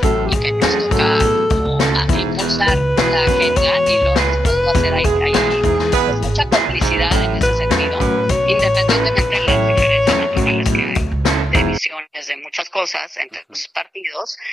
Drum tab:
HH |x-x-x-x-x-x-x-x-|x-x-x-xxx-x-x-x-|x-x-x-x-x-x-x-x-|x-x-x-x-x-xxx-x-|
SD |----o-------o---|----o-------o---|----oo-o----o---|----o-------o--o|
BD |o-o---o-o-o---o-|--o---o-o-----o-|o-o---o-o-----o-|o-o---o-o-----o-|

HH |x-x-x-x-x-x-x-x-|
SD |----o-------o---|
BD |o-o---o-o-o---o-|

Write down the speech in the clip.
y que nos toca como a- impulsar la agenda y lo hemos podido hacer ahí, ahí pues mucha complicidad en ese sentido, independientemente de las diferencias naturales que hay de visiones de muchas cosas entre los partidos,